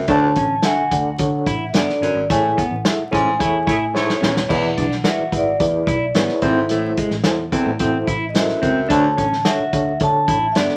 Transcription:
Already playing: E5
0.07 D2 D3 D4 F#4 A4 C#5 A5, kick, closed hi-hat
0.35 A1 C#4, kick, closed hi-hat
0.62 D4 F#4 A4 E5 G#5, snare, closed hi-hat
0.77 muted fingered electric bass stroke
0.91 D2 D4 F#4 A4 D5 F#5, kick, closed hi-hat
1.18 D3 D4 F#4 A4 C#5, kick, closed hi-hat
1.46 A1 E4, kick, closed hi-hat
1.69 F#1 E5
1.74 B3 D4 F#4 A4 D5, snare, closed hi-hat
1.89 snare
2.01 G1 F#2 C#4, closed hi-hat
2.15 G#1
2.30 A1 A2 A3 E4 G#4 A4 C#5 G#5, kick, closed hi-hat
2.57 B3 F#5, kick, closed hi-hat
2.71 A1
2.84 E4 G#4 A4 E5, snare, closed hi-hat
2.99 muted fingered electric bass stroke
3.11 A1 G#2 C#4 E4 G#4 A4 C#5 G#5, kick, closed hi-hat
3.39 E2 A3 E4 G#4 A4 C#5, kick, closed hi-hat
3.67 A2 A3 E4 G#4 C#5, kick, closed hi-hat
3.94 G#2 A3 E4 G#4 A4 C#5, snare
4.09 snare
4.21 D#1 E2 C#4, snare
4.37 snare
4.49 E1 E2 E3 E4 G#4 B4 D5, kick, crash
4.54 F#5
4.77 B1 D4, kick, closed hi-hat
4.92 snare
5.04 E4 F#4 G#4 B4 D5, snare, closed hi-hat
5.08 E5
5.18 muted fingered electric bass stroke
5.32 G#1 E4 G#4 B4 E5, kick, closed hi-hat
5.37 D5
5.60 E2 E4 G#4 B4 D5, kick, closed hi-hat
5.87 B1 E4, kick, closed hi-hat
6.14 G#1 B3 E4 G#4 B4 C#5, snare, closed hi-hat
6.29 snare
6.41 A1 G#2 A2 C4 E4 F#4 A4 C5, kick, closed hi-hat
6.56 G#1
6.69 A1 A2 A3, closed hi-hat
6.97 G#3, kick, closed hi-hat
7.11 A1, snare
7.24 E2 E4 F#4 A4 C5, snare, closed hi-hat
7.52 E2 C4 E4 F#4 A4 C5, kick, closed hi-hat
7.66 A2
7.79 A1 C4 E4 F#4 A4 C5, kick, closed hi-hat
8.07 A1 E4, kick, closed hi-hat
8.29 D#5
8.34 F#2 E4 F#4 A4 C5 E5, snare, closed hi-hat
8.49 snare
8.62 C#2 F#2 C4, kick, closed hi-hat
8.89 D2 D3 D4 F#4 A4 C#5 A5, kick, closed hi-hat
9.17 A1 C#4, kick, closed hi-hat
9.33 snare
9.45 D4 F#4 A4 C#5 E5, snare, closed hi-hat
9.60 muted fingered electric bass stroke
9.73 D2 D4 F#4 A4 C#5, kick, closed hi-hat
10.00 D3 D4 F#4 A4 C#5 A5, kick, closed hi-hat
10.28 A1 E4, kick, closed hi-hat
10.52 F#1 E5, closed hi-hat
10.56 B3 D4 F#4 A4 D5, snare
10.69 snare

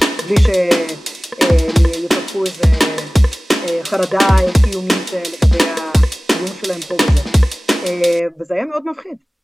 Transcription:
0.01 snare, closed hi-hat, ride
0.19 cross-stick, closed hi-hat, ride
0.28 closed hi-hat
0.36 kick, closed hi-hat, ride
0.45 cross-stick
0.54 closed hi-hat, ride
0.71 snare, closed hi-hat, ride
0.89 closed hi-hat, ride
1.06 closed hi-hat, ride
1.15 closed hi-hat
1.24 closed hi-hat, ride
1.32 cross-stick
1.41 snare, closed hi-hat, ride
1.50 kick
1.58 closed hi-hat, ride
1.68 snare
1.76 kick, closed hi-hat, ride
1.85 cross-stick
1.93 closed hi-hat, ride
2.11 snare, closed hi-hat, ride
2.28 closed hi-hat, ride
2.46 closed hi-hat, ride
2.54 closed hi-hat
2.63 kick, closed hi-hat, ride
2.72 snare
2.81 snare, closed hi-hat, ride
2.98 cross-stick, closed hi-hat, ride
3.06 closed hi-hat
3.15 kick, closed hi-hat, ride
3.24 cross-stick
3.32 closed hi-hat, ride
3.50 snare, closed hi-hat, ride
3.68 closed hi-hat, ride
3.85 closed hi-hat, ride
3.94 closed hi-hat
4.03 closed hi-hat, ride
4.11 cross-stick
4.20 snare, closed hi-hat, ride
4.29 kick, closed hi-hat
4.38 closed hi-hat, ride
4.46 snare
4.55 kick, closed hi-hat, ride
4.64 cross-stick
4.72 closed hi-hat, ride
4.90 snare, closed hi-hat, ride
5.07 closed hi-hat, ride
5.25 closed hi-hat, ride
5.34 closed hi-hat
5.42 kick, closed hi-hat, ride
5.51 snare
5.60 snare, closed hi-hat, ride
5.77 cross-stick, closed hi-hat, ride
5.86 closed hi-hat
5.95 kick, closed hi-hat, ride
6.03 cross-stick
6.12 closed hi-hat, ride
6.29 snare, closed hi-hat, ride
6.47 closed hi-hat, ride
6.64 closed hi-hat, ride
6.73 closed hi-hat
6.82 closed hi-hat, ride
6.90 cross-stick
6.99 snare, closed hi-hat, ride
7.08 kick
7.17 closed hi-hat, ride
7.25 snare
7.34 kick, closed hi-hat, ride
7.43 cross-stick
7.51 closed hi-hat, ride
7.68 snare, closed hi-hat, ride
7.86 closed hi-hat, ride
8.04 closed hi-hat, ride
8.13 closed hi-hat

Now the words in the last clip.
בלי שיפתחו אה, איזה אה, חרדה קיומית לגבי הקיום שלהם פה וזה. וזה היה מאוד מפחיד,